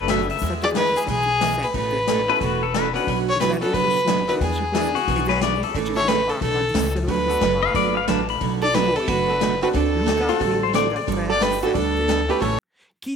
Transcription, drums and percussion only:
0.08 snare, closed hi-hat
0.30 open hi-hat
0.42 kick, open hi-hat
0.75 snare, closed hi-hat
0.96 open hi-hat
1.08 kick, open hi-hat
1.41 snare, closed hi-hat
1.62 open hi-hat
1.74 kick, open hi-hat
2.07 snare, closed hi-hat
2.41 kick, open hi-hat
2.74 snare, closed hi-hat
2.96 open hi-hat
3.07 kick, open hi-hat
3.41 snare, closed hi-hat
3.62 open hi-hat
3.74 kick, open hi-hat
4.07 snare, closed hi-hat
4.29 open hi-hat
4.41 kick, open hi-hat
4.75 snare, closed hi-hat
4.96 open hi-hat
5.08 kick, open hi-hat
5.29 snare
5.41 snare, closed hi-hat
5.63 open hi-hat
5.75 kick, open hi-hat
6.08 snare, closed hi-hat
6.29 open hi-hat
6.41 kick, open hi-hat
6.75 snare, closed hi-hat
6.96 open hi-hat
7.08 kick, open hi-hat
7.41 snare, closed hi-hat
7.74 kick, open hi-hat
8.08 snare, closed hi-hat
8.28 open hi-hat
8.41 kick, open hi-hat
8.74 snare, closed hi-hat
8.96 open hi-hat
9.08 kick, open hi-hat
9.41 snare, closed hi-hat
9.62 open hi-hat
9.74 kick, open hi-hat
10.07 snare, closed hi-hat
10.29 open hi-hat
10.41 kick, open hi-hat
10.74 snare, closed hi-hat
10.96 open hi-hat
11.08 kick, open hi-hat
11.41 snare, closed hi-hat
11.62 open hi-hat
11.75 kick, open hi-hat
12.09 snare, closed hi-hat
12.29 open hi-hat
12.42 kick, open hi-hat

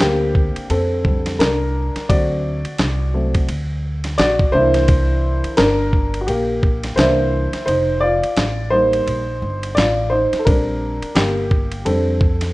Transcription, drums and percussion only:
0.00 snare, hi-hat pedal, ride
0.35 kick
0.56 ride
0.70 ride
1.05 kick
1.26 snare, ride
1.40 snare, hi-hat pedal, ride
1.96 snare, ride
2.10 kick, ride
2.65 ride
2.78 snare, hi-hat pedal, ride
3.35 kick, ride
3.49 ride
4.04 snare, ride
4.18 snare, hi-hat pedal, ride
4.39 kick
4.74 snare, ride
4.88 kick, ride
5.44 ride
5.57 snare, hi-hat pedal, ride
5.93 kick
6.14 ride
6.28 ride
6.63 kick
6.83 snare, ride
6.98 snare, hi-hat pedal, ride
7.53 snare, ride
7.68 ride
8.23 ride
8.37 snare, hi-hat pedal, ride
8.93 ride
9.08 ride
9.63 ride
9.77 snare, hi-hat pedal, ride
10.33 snare, ride
10.47 kick, ride
11.02 ride
11.16 snare, hi-hat pedal, ride
11.51 kick
11.72 ride
11.86 ride
12.21 kick
12.41 snare, ride

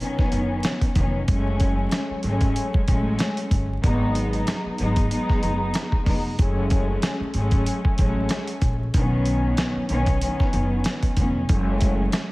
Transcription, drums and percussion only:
0.00 closed hi-hat
0.18 kick, snare
0.32 closed hi-hat
0.63 snare, closed hi-hat
0.81 kick, closed hi-hat
0.95 kick, closed hi-hat
1.28 kick, closed hi-hat
1.60 kick, closed hi-hat
1.91 snare, closed hi-hat
2.23 closed hi-hat
2.41 kick, closed hi-hat
2.56 closed hi-hat
2.74 kick
2.88 kick, closed hi-hat
3.19 snare, closed hi-hat
3.37 closed hi-hat
3.51 kick, closed hi-hat
3.84 kick, closed hi-hat
4.15 closed hi-hat
4.33 closed hi-hat
4.47 snare, closed hi-hat
4.78 closed hi-hat
4.96 kick, closed hi-hat
5.11 closed hi-hat
5.29 kick, snare
5.43 closed hi-hat
5.74 snare, closed hi-hat
5.92 kick
6.06 kick, open hi-hat
6.39 kick, closed hi-hat
6.70 kick, closed hi-hat
7.02 snare, closed hi-hat
7.34 closed hi-hat
7.51 kick, closed hi-hat
7.66 closed hi-hat
7.85 kick
7.98 kick, closed hi-hat
8.29 snare, closed hi-hat
8.47 closed hi-hat
8.61 kick, closed hi-hat
8.94 kick, closed hi-hat
9.26 closed hi-hat
9.57 snare, closed hi-hat
9.89 closed hi-hat
10.06 kick, closed hi-hat
10.21 closed hi-hat
10.40 kick, snare
10.53 closed hi-hat
10.84 snare, closed hi-hat
11.03 kick, closed hi-hat
11.17 kick, closed hi-hat
11.49 kick, closed hi-hat
11.81 kick, closed hi-hat
12.12 snare, closed hi-hat

